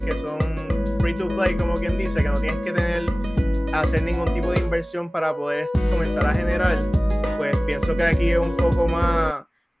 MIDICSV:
0, 0, Header, 1, 7, 480
1, 0, Start_track
1, 0, Key_signature, 5, "minor"
1, 0, Tempo, 594059
1, 806, Time_signature, 4, 2, 24, 8
1, 7519, End_track
2, 0, Start_track
2, 0, Title_t, "Kora"
2, 0, Program_c, 0, 46
2, 0, Note_on_c, 0, 71, 78
2, 0, Note_on_c, 0, 73, 78
2, 0, Note_on_c, 0, 75, 78
2, 84, Note_off_c, 0, 75, 0
2, 87, Note_on_c, 0, 75, 75
2, 456, Note_off_c, 0, 73, 0
2, 459, Note_on_c, 0, 73, 77
2, 565, Note_off_c, 0, 71, 0
2, 568, Note_on_c, 0, 71, 79
2, 804, Note_off_c, 0, 71, 0
2, 807, Note_on_c, 0, 71, 72
2, 952, Note_off_c, 0, 75, 0
2, 1047, Note_on_c, 0, 75, 77
2, 1176, Note_off_c, 0, 73, 0
2, 1180, Note_on_c, 0, 73, 85
2, 1284, Note_off_c, 0, 71, 0
2, 1287, Note_on_c, 0, 71, 76
2, 1524, Note_off_c, 0, 75, 0
2, 1527, Note_on_c, 0, 75, 77
2, 1656, Note_off_c, 0, 73, 0
2, 1659, Note_on_c, 0, 73, 89
2, 1764, Note_off_c, 0, 71, 0
2, 1767, Note_on_c, 0, 71, 78
2, 2004, Note_off_c, 0, 73, 0
2, 2007, Note_on_c, 0, 73, 81
2, 2376, Note_off_c, 0, 71, 0
2, 2379, Note_on_c, 0, 71, 71
2, 2392, Note_off_c, 0, 75, 0
2, 2618, Note_on_c, 0, 75, 75
2, 2724, Note_off_c, 0, 71, 0
2, 2727, Note_on_c, 0, 71, 83
2, 2934, Note_off_c, 0, 73, 0
2, 2963, Note_off_c, 0, 75, 0
2, 2967, Note_on_c, 0, 75, 79
2, 3099, Note_on_c, 0, 73, 76
2, 3203, Note_off_c, 0, 71, 0
2, 3207, Note_on_c, 0, 71, 84
2, 3443, Note_off_c, 0, 75, 0
2, 3446, Note_on_c, 0, 75, 73
2, 3575, Note_off_c, 0, 73, 0
2, 3578, Note_on_c, 0, 73, 80
2, 4200, Note_off_c, 0, 71, 0
2, 4311, Note_off_c, 0, 75, 0
2, 4505, Note_off_c, 0, 73, 0
2, 4778, Note_on_c, 0, 71, 75
2, 4886, Note_on_c, 0, 75, 71
2, 5258, Note_on_c, 0, 73, 77
2, 5363, Note_off_c, 0, 71, 0
2, 5366, Note_on_c, 0, 71, 74
2, 5738, Note_on_c, 0, 68, 83
2, 5751, Note_off_c, 0, 75, 0
2, 5843, Note_off_c, 0, 71, 0
2, 5846, Note_on_c, 0, 71, 80
2, 6083, Note_off_c, 0, 73, 0
2, 6086, Note_on_c, 0, 73, 76
2, 6323, Note_off_c, 0, 71, 0
2, 6326, Note_on_c, 0, 71, 91
2, 6458, Note_on_c, 0, 75, 79
2, 6802, Note_off_c, 0, 73, 0
2, 6806, Note_on_c, 0, 73, 73
2, 6840, Note_off_c, 0, 68, 0
2, 6934, Note_off_c, 0, 71, 0
2, 6937, Note_on_c, 0, 71, 73
2, 7174, Note_off_c, 0, 75, 0
2, 7178, Note_on_c, 0, 75, 80
2, 7282, Note_off_c, 0, 73, 0
2, 7285, Note_on_c, 0, 73, 78
2, 7519, Note_off_c, 0, 71, 0
2, 7519, Note_off_c, 0, 73, 0
2, 7519, Note_off_c, 0, 75, 0
2, 7519, End_track
3, 0, Start_track
3, 0, Title_t, "Soft synth lead"
3, 0, Program_c, 1, 80
3, 4177, Note_on_c, 1, 71, 93
3, 4395, Note_off_c, 1, 71, 0
3, 4416, Note_on_c, 1, 71, 99
3, 4896, Note_on_c, 1, 75, 117
3, 4908, Note_off_c, 1, 71, 0
3, 5377, Note_on_c, 1, 73, 100
3, 5389, Note_off_c, 1, 75, 0
3, 5611, Note_off_c, 1, 73, 0
3, 5616, Note_on_c, 1, 75, 106
3, 6059, Note_off_c, 1, 75, 0
3, 6096, Note_on_c, 1, 71, 99
3, 6315, Note_off_c, 1, 71, 0
3, 6337, Note_on_c, 1, 71, 98
3, 6577, Note_on_c, 1, 73, 99
3, 6589, Note_off_c, 1, 71, 0
3, 6817, Note_on_c, 1, 71, 109
3, 6829, Note_off_c, 1, 73, 0
3, 7292, Note_off_c, 1, 71, 0
3, 7296, Note_on_c, 1, 71, 102
3, 7519, Note_off_c, 1, 71, 0
3, 7519, End_track
4, 0, Start_track
4, 0, Title_t, "Tine electric piano"
4, 0, Program_c, 2, 4
4, 0, Control_c, 2, 64, 127
4, 0, Note_on_c, 2, 61, 84
4, 0, Note_on_c, 2, 65, 78
4, 0, Note_on_c, 2, 70, 75
4, 0, Note_on_c, 2, 71, 97
4, 557, Note_on_c, 2, 56, 88
4, 563, Note_on_c, 2, 64, 81
4, 570, Note_off_c, 2, 71, 0
4, 570, Note_on_c, 2, 71, 81
4, 575, Note_off_c, 2, 61, 0
4, 575, Control_c, 2, 64, 0
4, 577, Note_on_c, 2, 73, 95
4, 579, Note_off_c, 2, 70, 0
4, 580, Note_off_c, 2, 65, 0
4, 722, Control_c, 2, 64, 127
4, 955, Note_off_c, 2, 56, 0
4, 958, Note_off_c, 2, 64, 0
4, 962, Note_off_c, 2, 71, 0
4, 965, Note_off_c, 2, 73, 0
4, 1037, Note_on_c, 2, 56, 86
4, 1044, Note_on_c, 2, 64, 79
4, 1050, Note_on_c, 2, 71, 79
4, 1057, Note_on_c, 2, 73, 91
4, 1800, Note_off_c, 2, 56, 0
4, 1804, Note_off_c, 2, 64, 0
4, 1807, Note_off_c, 2, 71, 0
4, 1810, Note_off_c, 2, 73, 0
4, 2717, Note_on_c, 2, 61, 84
4, 2727, Note_on_c, 2, 64, 76
4, 2735, Control_c, 2, 64, 0
4, 2737, Note_on_c, 2, 71, 91
4, 2891, Control_c, 2, 64, 127
4, 2915, Note_off_c, 2, 61, 0
4, 2920, Note_off_c, 2, 64, 0
4, 2926, Note_off_c, 2, 71, 0
4, 3339, Note_on_c, 2, 78, 65
4, 3344, Note_on_c, 2, 73, 58
4, 3441, Note_off_c, 2, 78, 0
4, 3444, Note_off_c, 2, 73, 0
4, 3447, Note_on_c, 2, 76, 71
4, 3452, Note_on_c, 2, 71, 62
4, 3572, Note_off_c, 2, 76, 0
4, 3574, Note_off_c, 2, 71, 0
4, 3578, Note_on_c, 2, 73, 65
4, 3583, Note_on_c, 2, 68, 55
4, 3696, Control_c, 2, 64, 0
4, 3806, Note_off_c, 2, 73, 0
4, 3809, Note_off_c, 2, 68, 0
4, 4637, Note_on_c, 2, 56, 75
4, 4643, Note_on_c, 2, 63, 67
4, 4650, Note_on_c, 2, 66, 68
4, 4657, Note_on_c, 2, 71, 82
4, 4785, Control_c, 2, 64, 127
4, 4835, Note_off_c, 2, 56, 0
4, 4839, Note_off_c, 2, 63, 0
4, 4842, Note_off_c, 2, 66, 0
4, 4845, Note_off_c, 2, 71, 0
4, 4876, Note_on_c, 2, 56, 76
4, 4883, Note_on_c, 2, 63, 69
4, 4890, Note_on_c, 2, 66, 68
4, 4897, Note_on_c, 2, 71, 86
4, 5640, Note_off_c, 2, 56, 0
4, 5643, Note_off_c, 2, 63, 0
4, 5647, Note_off_c, 2, 66, 0
4, 5650, Note_off_c, 2, 71, 0
4, 6557, Note_on_c, 2, 61, 75
4, 6567, Note_on_c, 2, 65, 69
4, 6577, Control_c, 2, 64, 0
4, 6577, Note_on_c, 2, 71, 86
4, 6714, Control_c, 2, 64, 127
4, 6755, Note_off_c, 2, 61, 0
4, 6760, Note_off_c, 2, 65, 0
4, 6765, Note_off_c, 2, 71, 0
4, 6796, Note_on_c, 2, 61, 79
4, 6806, Note_on_c, 2, 65, 70
4, 6817, Note_on_c, 2, 70, 67
4, 6869, Note_off_c, 2, 70, 0
4, 6869, Note_on_c, 2, 71, 86
4, 7519, Note_off_c, 2, 61, 0
4, 7519, Note_off_c, 2, 65, 0
4, 7519, Note_off_c, 2, 71, 0
4, 7519, End_track
5, 0, Start_track
5, 0, Title_t, "Horn section"
5, 0, Program_c, 3, 61
5, 4646, Note_on_c, 3, 54, 107
5, 4646, Note_on_c, 3, 59, 104
5, 4646, Note_on_c, 3, 63, 106
5, 4646, Note_on_c, 3, 66, 116
5, 4838, Note_off_c, 3, 54, 0
5, 4838, Note_off_c, 3, 59, 0
5, 4838, Note_off_c, 3, 63, 0
5, 4838, Note_off_c, 3, 66, 0
5, 5017, Note_on_c, 3, 63, 70
5, 5018, Note_on_c, 3, 56, 74
5, 5018, Note_on_c, 3, 59, 74
5, 5018, Note_on_c, 3, 68, 81
5, 5104, Note_off_c, 3, 59, 0
5, 5104, Note_off_c, 3, 63, 0
5, 5105, Note_off_c, 3, 56, 0
5, 5105, Note_off_c, 3, 68, 0
5, 5366, Note_on_c, 3, 54, 95
5, 5366, Note_on_c, 3, 59, 92
5, 5366, Note_on_c, 3, 63, 93
5, 5366, Note_on_c, 3, 66, 103
5, 5472, Note_off_c, 3, 54, 0
5, 5472, Note_off_c, 3, 59, 0
5, 5472, Note_off_c, 3, 63, 0
5, 5472, Note_off_c, 3, 66, 0
5, 5845, Note_on_c, 3, 56, 83
5, 5845, Note_on_c, 3, 59, 83
5, 5846, Note_on_c, 3, 51, 87
5, 5846, Note_on_c, 3, 63, 94
5, 5925, Note_off_c, 3, 51, 0
5, 5925, Note_off_c, 3, 56, 0
5, 5925, Note_off_c, 3, 59, 0
5, 5925, Note_off_c, 3, 63, 0
5, 7519, End_track
6, 0, Start_track
6, 0, Title_t, "808-style bass"
6, 0, Program_c, 4, 38
6, 0, Note_on_c, 4, 32, 98
6, 159, Note_off_c, 4, 32, 0
6, 566, Note_on_c, 4, 32, 102
6, 1082, Note_off_c, 4, 32, 0
6, 1178, Note_on_c, 4, 28, 93
6, 1472, Note_off_c, 4, 28, 0
6, 1526, Note_on_c, 4, 30, 92
6, 1728, Note_off_c, 4, 30, 0
6, 1766, Note_on_c, 4, 32, 96
6, 2080, Note_off_c, 4, 32, 0
6, 2487, Note_on_c, 4, 30, 93
6, 2689, Note_off_c, 4, 30, 0
6, 2727, Note_on_c, 4, 32, 99
6, 3040, Note_off_c, 4, 32, 0
6, 3098, Note_on_c, 4, 35, 92
6, 3392, Note_off_c, 4, 35, 0
6, 3447, Note_on_c, 4, 32, 88
6, 3649, Note_off_c, 4, 32, 0
6, 4646, Note_on_c, 4, 32, 109
6, 4959, Note_off_c, 4, 32, 0
6, 5017, Note_on_c, 4, 35, 91
6, 5311, Note_off_c, 4, 35, 0
6, 5366, Note_on_c, 4, 32, 98
6, 5568, Note_off_c, 4, 32, 0
6, 5606, Note_on_c, 4, 32, 105
6, 5919, Note_off_c, 4, 32, 0
6, 6326, Note_on_c, 4, 30, 92
6, 6529, Note_off_c, 4, 30, 0
6, 6566, Note_on_c, 4, 32, 107
6, 6879, Note_off_c, 4, 32, 0
6, 6939, Note_on_c, 4, 35, 86
6, 7232, Note_off_c, 4, 35, 0
6, 7287, Note_on_c, 4, 32, 94
6, 7489, Note_off_c, 4, 32, 0
6, 7519, End_track
7, 0, Start_track
7, 0, Title_t, "Drums"
7, 86, Note_on_c, 9, 82, 53
7, 88, Note_on_c, 9, 37, 93
7, 167, Note_off_c, 9, 82, 0
7, 169, Note_off_c, 9, 37, 0
7, 219, Note_on_c, 9, 82, 52
7, 299, Note_off_c, 9, 82, 0
7, 326, Note_on_c, 9, 36, 88
7, 326, Note_on_c, 9, 37, 99
7, 328, Note_on_c, 9, 82, 80
7, 406, Note_off_c, 9, 37, 0
7, 407, Note_off_c, 9, 36, 0
7, 409, Note_off_c, 9, 82, 0
7, 467, Note_on_c, 9, 82, 49
7, 548, Note_off_c, 9, 82, 0
7, 567, Note_on_c, 9, 37, 93
7, 568, Note_on_c, 9, 63, 83
7, 568, Note_on_c, 9, 64, 85
7, 647, Note_off_c, 9, 37, 0
7, 649, Note_off_c, 9, 63, 0
7, 649, Note_off_c, 9, 64, 0
7, 693, Note_on_c, 9, 82, 61
7, 773, Note_off_c, 9, 82, 0
7, 805, Note_on_c, 9, 64, 75
7, 806, Note_on_c, 9, 36, 111
7, 806, Note_on_c, 9, 82, 76
7, 886, Note_off_c, 9, 64, 0
7, 886, Note_off_c, 9, 82, 0
7, 887, Note_off_c, 9, 36, 0
7, 937, Note_on_c, 9, 82, 47
7, 1018, Note_off_c, 9, 82, 0
7, 1179, Note_on_c, 9, 37, 114
7, 1182, Note_on_c, 9, 63, 80
7, 1183, Note_on_c, 9, 82, 51
7, 1260, Note_off_c, 9, 37, 0
7, 1263, Note_off_c, 9, 63, 0
7, 1264, Note_off_c, 9, 82, 0
7, 1284, Note_on_c, 9, 82, 79
7, 1285, Note_on_c, 9, 36, 90
7, 1365, Note_off_c, 9, 82, 0
7, 1366, Note_off_c, 9, 36, 0
7, 1418, Note_on_c, 9, 82, 62
7, 1499, Note_off_c, 9, 82, 0
7, 1527, Note_on_c, 9, 63, 76
7, 1608, Note_off_c, 9, 63, 0
7, 1656, Note_on_c, 9, 82, 44
7, 1736, Note_off_c, 9, 82, 0
7, 1763, Note_on_c, 9, 82, 69
7, 1766, Note_on_c, 9, 36, 97
7, 1767, Note_on_c, 9, 64, 73
7, 1844, Note_off_c, 9, 82, 0
7, 1847, Note_off_c, 9, 36, 0
7, 1847, Note_off_c, 9, 64, 0
7, 1899, Note_on_c, 9, 63, 56
7, 1904, Note_on_c, 9, 82, 60
7, 1979, Note_off_c, 9, 63, 0
7, 1985, Note_off_c, 9, 82, 0
7, 2007, Note_on_c, 9, 82, 56
7, 2009, Note_on_c, 9, 37, 91
7, 2088, Note_off_c, 9, 82, 0
7, 2089, Note_off_c, 9, 37, 0
7, 2140, Note_on_c, 9, 82, 53
7, 2220, Note_off_c, 9, 82, 0
7, 2246, Note_on_c, 9, 36, 94
7, 2246, Note_on_c, 9, 37, 100
7, 2248, Note_on_c, 9, 82, 81
7, 2327, Note_off_c, 9, 36, 0
7, 2327, Note_off_c, 9, 37, 0
7, 2329, Note_off_c, 9, 82, 0
7, 2387, Note_on_c, 9, 82, 48
7, 2468, Note_off_c, 9, 82, 0
7, 2487, Note_on_c, 9, 37, 98
7, 2487, Note_on_c, 9, 63, 86
7, 2487, Note_on_c, 9, 64, 84
7, 2568, Note_off_c, 9, 37, 0
7, 2568, Note_off_c, 9, 63, 0
7, 2568, Note_off_c, 9, 64, 0
7, 2613, Note_on_c, 9, 82, 58
7, 2694, Note_off_c, 9, 82, 0
7, 2724, Note_on_c, 9, 64, 76
7, 2727, Note_on_c, 9, 36, 114
7, 2727, Note_on_c, 9, 82, 75
7, 2805, Note_off_c, 9, 64, 0
7, 2807, Note_off_c, 9, 36, 0
7, 2807, Note_off_c, 9, 82, 0
7, 2858, Note_on_c, 9, 82, 46
7, 2939, Note_off_c, 9, 82, 0
7, 2975, Note_on_c, 9, 82, 59
7, 3056, Note_off_c, 9, 82, 0
7, 3099, Note_on_c, 9, 37, 118
7, 3101, Note_on_c, 9, 63, 81
7, 3103, Note_on_c, 9, 82, 50
7, 3180, Note_off_c, 9, 37, 0
7, 3182, Note_off_c, 9, 63, 0
7, 3184, Note_off_c, 9, 82, 0
7, 3204, Note_on_c, 9, 82, 86
7, 3205, Note_on_c, 9, 36, 95
7, 3285, Note_off_c, 9, 82, 0
7, 3286, Note_off_c, 9, 36, 0
7, 3337, Note_on_c, 9, 82, 61
7, 3418, Note_off_c, 9, 82, 0
7, 3446, Note_on_c, 9, 63, 75
7, 3447, Note_on_c, 9, 37, 86
7, 3447, Note_on_c, 9, 82, 55
7, 3527, Note_off_c, 9, 63, 0
7, 3528, Note_off_c, 9, 37, 0
7, 3528, Note_off_c, 9, 82, 0
7, 3575, Note_on_c, 9, 82, 46
7, 3655, Note_off_c, 9, 82, 0
7, 3686, Note_on_c, 9, 36, 108
7, 3686, Note_on_c, 9, 38, 91
7, 3767, Note_off_c, 9, 36, 0
7, 3767, Note_off_c, 9, 38, 0
7, 4643, Note_on_c, 9, 64, 78
7, 4645, Note_on_c, 9, 82, 82
7, 4646, Note_on_c, 9, 36, 121
7, 4646, Note_on_c, 9, 49, 103
7, 4724, Note_off_c, 9, 64, 0
7, 4726, Note_off_c, 9, 36, 0
7, 4726, Note_off_c, 9, 49, 0
7, 4726, Note_off_c, 9, 82, 0
7, 4777, Note_on_c, 9, 82, 47
7, 4858, Note_off_c, 9, 82, 0
7, 4894, Note_on_c, 9, 46, 65
7, 4975, Note_off_c, 9, 46, 0
7, 5019, Note_on_c, 9, 37, 118
7, 5020, Note_on_c, 9, 63, 86
7, 5023, Note_on_c, 9, 82, 52
7, 5100, Note_off_c, 9, 37, 0
7, 5101, Note_off_c, 9, 63, 0
7, 5104, Note_off_c, 9, 82, 0
7, 5124, Note_on_c, 9, 82, 84
7, 5125, Note_on_c, 9, 36, 95
7, 5205, Note_off_c, 9, 82, 0
7, 5206, Note_off_c, 9, 36, 0
7, 5258, Note_on_c, 9, 82, 61
7, 5338, Note_off_c, 9, 82, 0
7, 5366, Note_on_c, 9, 63, 76
7, 5447, Note_off_c, 9, 63, 0
7, 5495, Note_on_c, 9, 82, 47
7, 5576, Note_off_c, 9, 82, 0
7, 5602, Note_on_c, 9, 82, 74
7, 5606, Note_on_c, 9, 36, 104
7, 5606, Note_on_c, 9, 64, 78
7, 5683, Note_off_c, 9, 82, 0
7, 5686, Note_off_c, 9, 36, 0
7, 5687, Note_off_c, 9, 64, 0
7, 5743, Note_on_c, 9, 82, 60
7, 5824, Note_off_c, 9, 82, 0
7, 5846, Note_on_c, 9, 82, 58
7, 5847, Note_on_c, 9, 37, 95
7, 5927, Note_off_c, 9, 82, 0
7, 5928, Note_off_c, 9, 37, 0
7, 5979, Note_on_c, 9, 82, 55
7, 6059, Note_off_c, 9, 82, 0
7, 6085, Note_on_c, 9, 37, 104
7, 6086, Note_on_c, 9, 36, 96
7, 6087, Note_on_c, 9, 82, 86
7, 6166, Note_off_c, 9, 37, 0
7, 6167, Note_off_c, 9, 36, 0
7, 6168, Note_off_c, 9, 82, 0
7, 6226, Note_on_c, 9, 82, 52
7, 6307, Note_off_c, 9, 82, 0
7, 6326, Note_on_c, 9, 37, 98
7, 6327, Note_on_c, 9, 63, 88
7, 6327, Note_on_c, 9, 64, 89
7, 6406, Note_off_c, 9, 37, 0
7, 6408, Note_off_c, 9, 63, 0
7, 6408, Note_off_c, 9, 64, 0
7, 6452, Note_on_c, 9, 82, 65
7, 6533, Note_off_c, 9, 82, 0
7, 6565, Note_on_c, 9, 64, 76
7, 6565, Note_on_c, 9, 82, 79
7, 6566, Note_on_c, 9, 36, 113
7, 6646, Note_off_c, 9, 64, 0
7, 6646, Note_off_c, 9, 82, 0
7, 6647, Note_off_c, 9, 36, 0
7, 6697, Note_on_c, 9, 82, 50
7, 6778, Note_off_c, 9, 82, 0
7, 6814, Note_on_c, 9, 46, 64
7, 6895, Note_off_c, 9, 46, 0
7, 6938, Note_on_c, 9, 37, 123
7, 6941, Note_on_c, 9, 63, 85
7, 6942, Note_on_c, 9, 82, 53
7, 7019, Note_off_c, 9, 37, 0
7, 7022, Note_off_c, 9, 63, 0
7, 7023, Note_off_c, 9, 82, 0
7, 7044, Note_on_c, 9, 82, 87
7, 7045, Note_on_c, 9, 36, 97
7, 7125, Note_off_c, 9, 82, 0
7, 7126, Note_off_c, 9, 36, 0
7, 7178, Note_on_c, 9, 82, 64
7, 7258, Note_off_c, 9, 82, 0
7, 7286, Note_on_c, 9, 63, 75
7, 7367, Note_off_c, 9, 63, 0
7, 7415, Note_on_c, 9, 82, 45
7, 7495, Note_off_c, 9, 82, 0
7, 7519, End_track
0, 0, End_of_file